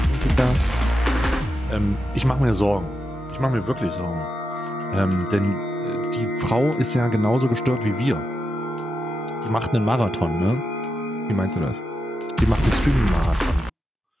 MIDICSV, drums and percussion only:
0, 0, Header, 1, 2, 480
1, 0, Start_track
1, 0, Tempo, 342857
1, 55, Time_signature, 4, 2, 24, 8
1, 19177, End_track
2, 0, Start_track
2, 0, Title_t, "Drums"
2, 54, Note_on_c, 9, 36, 118
2, 54, Note_on_c, 9, 42, 97
2, 54, Note_on_c, 9, 53, 75
2, 61, Note_on_c, 9, 51, 84
2, 167, Note_on_c, 9, 38, 54
2, 194, Note_off_c, 9, 36, 0
2, 194, Note_off_c, 9, 42, 0
2, 194, Note_off_c, 9, 53, 0
2, 201, Note_off_c, 9, 51, 0
2, 294, Note_on_c, 9, 42, 70
2, 294, Note_on_c, 9, 82, 61
2, 307, Note_off_c, 9, 38, 0
2, 314, Note_on_c, 9, 51, 67
2, 414, Note_on_c, 9, 36, 107
2, 416, Note_on_c, 9, 40, 62
2, 434, Note_off_c, 9, 42, 0
2, 434, Note_off_c, 9, 82, 0
2, 454, Note_off_c, 9, 51, 0
2, 533, Note_on_c, 9, 38, 121
2, 533, Note_on_c, 9, 46, 77
2, 536, Note_off_c, 9, 38, 0
2, 536, Note_on_c, 9, 38, 116
2, 536, Note_on_c, 9, 42, 102
2, 536, Note_on_c, 9, 53, 73
2, 554, Note_off_c, 9, 36, 0
2, 556, Note_off_c, 9, 40, 0
2, 655, Note_off_c, 9, 42, 0
2, 655, Note_on_c, 9, 40, 52
2, 655, Note_on_c, 9, 42, 42
2, 673, Note_off_c, 9, 46, 0
2, 676, Note_off_c, 9, 38, 0
2, 676, Note_off_c, 9, 53, 0
2, 772, Note_on_c, 9, 38, 87
2, 774, Note_on_c, 9, 36, 114
2, 776, Note_on_c, 9, 46, 80
2, 776, Note_on_c, 9, 82, 66
2, 782, Note_on_c, 9, 51, 78
2, 795, Note_off_c, 9, 40, 0
2, 795, Note_off_c, 9, 42, 0
2, 837, Note_off_c, 9, 51, 0
2, 837, Note_on_c, 9, 51, 79
2, 843, Note_off_c, 9, 38, 0
2, 843, Note_on_c, 9, 38, 93
2, 886, Note_off_c, 9, 38, 0
2, 886, Note_on_c, 9, 38, 97
2, 893, Note_off_c, 9, 51, 0
2, 893, Note_on_c, 9, 51, 69
2, 914, Note_off_c, 9, 36, 0
2, 916, Note_off_c, 9, 46, 0
2, 916, Note_off_c, 9, 82, 0
2, 945, Note_off_c, 9, 51, 0
2, 945, Note_on_c, 9, 51, 65
2, 964, Note_off_c, 9, 38, 0
2, 964, Note_on_c, 9, 38, 96
2, 1009, Note_off_c, 9, 38, 0
2, 1009, Note_on_c, 9, 38, 104
2, 1016, Note_on_c, 9, 42, 101
2, 1016, Note_on_c, 9, 53, 73
2, 1020, Note_off_c, 9, 51, 0
2, 1020, Note_on_c, 9, 51, 86
2, 1136, Note_on_c, 9, 40, 51
2, 1140, Note_off_c, 9, 51, 0
2, 1140, Note_on_c, 9, 51, 47
2, 1149, Note_off_c, 9, 38, 0
2, 1156, Note_off_c, 9, 42, 0
2, 1156, Note_off_c, 9, 53, 0
2, 1255, Note_off_c, 9, 51, 0
2, 1255, Note_on_c, 9, 51, 55
2, 1256, Note_on_c, 9, 42, 71
2, 1256, Note_on_c, 9, 82, 62
2, 1276, Note_off_c, 9, 40, 0
2, 1395, Note_off_c, 9, 51, 0
2, 1396, Note_off_c, 9, 42, 0
2, 1396, Note_off_c, 9, 82, 0
2, 1490, Note_on_c, 9, 51, 83
2, 1495, Note_on_c, 9, 38, 120
2, 1495, Note_on_c, 9, 42, 99
2, 1495, Note_on_c, 9, 53, 74
2, 1615, Note_off_c, 9, 38, 0
2, 1615, Note_on_c, 9, 38, 55
2, 1621, Note_off_c, 9, 51, 0
2, 1621, Note_on_c, 9, 51, 38
2, 1635, Note_off_c, 9, 42, 0
2, 1635, Note_off_c, 9, 53, 0
2, 1734, Note_off_c, 9, 51, 0
2, 1734, Note_on_c, 9, 36, 60
2, 1734, Note_on_c, 9, 51, 73
2, 1735, Note_off_c, 9, 38, 0
2, 1735, Note_on_c, 9, 38, 83
2, 1735, Note_on_c, 9, 46, 82
2, 1735, Note_on_c, 9, 82, 68
2, 1855, Note_off_c, 9, 38, 0
2, 1855, Note_on_c, 9, 38, 83
2, 1855, Note_on_c, 9, 42, 39
2, 1874, Note_off_c, 9, 36, 0
2, 1874, Note_off_c, 9, 51, 0
2, 1875, Note_off_c, 9, 46, 0
2, 1875, Note_off_c, 9, 82, 0
2, 1995, Note_off_c, 9, 38, 0
2, 1995, Note_off_c, 9, 42, 0
2, 2695, Note_on_c, 9, 46, 73
2, 2835, Note_off_c, 9, 46, 0
2, 3655, Note_on_c, 9, 46, 78
2, 3795, Note_off_c, 9, 46, 0
2, 4615, Note_on_c, 9, 46, 77
2, 4755, Note_off_c, 9, 46, 0
2, 5574, Note_on_c, 9, 46, 79
2, 5714, Note_off_c, 9, 46, 0
2, 6533, Note_on_c, 9, 46, 79
2, 6673, Note_off_c, 9, 46, 0
2, 7494, Note_on_c, 9, 46, 83
2, 7634, Note_off_c, 9, 46, 0
2, 8454, Note_on_c, 9, 46, 83
2, 8594, Note_off_c, 9, 46, 0
2, 9414, Note_on_c, 9, 46, 83
2, 9554, Note_off_c, 9, 46, 0
2, 10373, Note_on_c, 9, 46, 79
2, 10513, Note_off_c, 9, 46, 0
2, 11335, Note_on_c, 9, 46, 84
2, 11475, Note_off_c, 9, 46, 0
2, 12294, Note_on_c, 9, 46, 79
2, 12434, Note_off_c, 9, 46, 0
2, 13254, Note_on_c, 9, 46, 80
2, 13394, Note_off_c, 9, 46, 0
2, 14214, Note_on_c, 9, 46, 74
2, 14354, Note_off_c, 9, 46, 0
2, 15175, Note_on_c, 9, 46, 80
2, 15315, Note_off_c, 9, 46, 0
2, 16135, Note_on_c, 9, 46, 71
2, 16275, Note_off_c, 9, 46, 0
2, 17094, Note_on_c, 9, 46, 77
2, 17234, Note_off_c, 9, 46, 0
2, 17326, Note_on_c, 9, 51, 83
2, 17334, Note_on_c, 9, 36, 123
2, 17334, Note_on_c, 9, 42, 98
2, 17334, Note_on_c, 9, 49, 104
2, 17462, Note_off_c, 9, 51, 0
2, 17462, Note_on_c, 9, 51, 45
2, 17474, Note_off_c, 9, 36, 0
2, 17474, Note_off_c, 9, 42, 0
2, 17474, Note_off_c, 9, 49, 0
2, 17569, Note_off_c, 9, 51, 0
2, 17569, Note_on_c, 9, 51, 69
2, 17574, Note_on_c, 9, 42, 68
2, 17574, Note_on_c, 9, 82, 61
2, 17694, Note_on_c, 9, 40, 61
2, 17700, Note_on_c, 9, 38, 48
2, 17709, Note_off_c, 9, 51, 0
2, 17714, Note_off_c, 9, 42, 0
2, 17714, Note_off_c, 9, 82, 0
2, 17813, Note_off_c, 9, 38, 0
2, 17813, Note_on_c, 9, 38, 118
2, 17813, Note_on_c, 9, 42, 98
2, 17815, Note_off_c, 9, 38, 0
2, 17815, Note_on_c, 9, 38, 123
2, 17819, Note_on_c, 9, 51, 90
2, 17834, Note_off_c, 9, 40, 0
2, 17934, Note_on_c, 9, 40, 52
2, 17937, Note_off_c, 9, 51, 0
2, 17937, Note_on_c, 9, 51, 46
2, 17953, Note_off_c, 9, 42, 0
2, 17955, Note_off_c, 9, 38, 0
2, 18054, Note_on_c, 9, 46, 81
2, 18054, Note_on_c, 9, 82, 63
2, 18055, Note_off_c, 9, 51, 0
2, 18055, Note_on_c, 9, 51, 67
2, 18074, Note_off_c, 9, 40, 0
2, 18194, Note_off_c, 9, 46, 0
2, 18194, Note_off_c, 9, 82, 0
2, 18195, Note_off_c, 9, 51, 0
2, 18294, Note_on_c, 9, 40, 37
2, 18294, Note_on_c, 9, 42, 97
2, 18307, Note_on_c, 9, 51, 89
2, 18407, Note_off_c, 9, 51, 0
2, 18407, Note_on_c, 9, 51, 44
2, 18434, Note_off_c, 9, 40, 0
2, 18434, Note_off_c, 9, 42, 0
2, 18534, Note_on_c, 9, 36, 62
2, 18534, Note_on_c, 9, 42, 71
2, 18534, Note_on_c, 9, 82, 59
2, 18545, Note_off_c, 9, 51, 0
2, 18545, Note_on_c, 9, 51, 69
2, 18658, Note_on_c, 9, 38, 59
2, 18674, Note_off_c, 9, 36, 0
2, 18674, Note_off_c, 9, 42, 0
2, 18674, Note_off_c, 9, 82, 0
2, 18685, Note_off_c, 9, 51, 0
2, 18769, Note_on_c, 9, 51, 93
2, 18773, Note_off_c, 9, 38, 0
2, 18773, Note_on_c, 9, 38, 121
2, 18773, Note_on_c, 9, 42, 95
2, 18776, Note_off_c, 9, 38, 0
2, 18776, Note_on_c, 9, 38, 117
2, 18894, Note_on_c, 9, 36, 106
2, 18894, Note_on_c, 9, 40, 41
2, 18895, Note_off_c, 9, 38, 0
2, 18895, Note_on_c, 9, 38, 52
2, 18909, Note_off_c, 9, 51, 0
2, 18913, Note_off_c, 9, 42, 0
2, 19014, Note_on_c, 9, 46, 80
2, 19014, Note_on_c, 9, 82, 63
2, 19024, Note_on_c, 9, 51, 72
2, 19034, Note_off_c, 9, 36, 0
2, 19034, Note_off_c, 9, 40, 0
2, 19035, Note_off_c, 9, 38, 0
2, 19134, Note_on_c, 9, 38, 47
2, 19154, Note_off_c, 9, 46, 0
2, 19154, Note_off_c, 9, 82, 0
2, 19164, Note_off_c, 9, 51, 0
2, 19177, Note_off_c, 9, 38, 0
2, 19177, End_track
0, 0, End_of_file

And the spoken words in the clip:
Sintika. Ähm, ich mache mir Sorgen. Ich mache mir wirklich Sorgen. Ähm, denn die Frau ist ja genauso gestört wie wir. Die macht einen Marathon, ne? Wie meinst du das? Die macht einen Streaming-Marathon.